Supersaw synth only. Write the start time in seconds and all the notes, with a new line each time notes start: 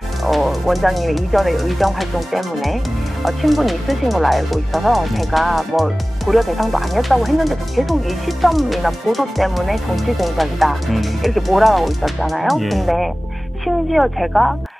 Already playing: F4 C5 E5 G5 A5
0.65 F4 C5 E5 G5 C6
1.17 C4 C5 D5 F5 A#5
2.33 C4 C5 D5 F5 C6
2.85 D4 A4 C5 E5 F5
4.01 D4 A4 C5 E5 F5
4.53 G3 G4 A#4 F5 A5
6.00 G3 G4 A#4 F5 G5
6.21 F4 C5 E5 G5 A5
7.36 F4 C5 E5 G5 C6
7.89 C4 C5 D5 F5 A#5
9.04 C4 C5 D5 F5 C6
9.56 D4 A4 C5 E5 F5
10.72 D4 A4 C5 E5 F5
11.24 G3 G4 A#4 F5 A5
12.71 C4 G4 D5 E5 A5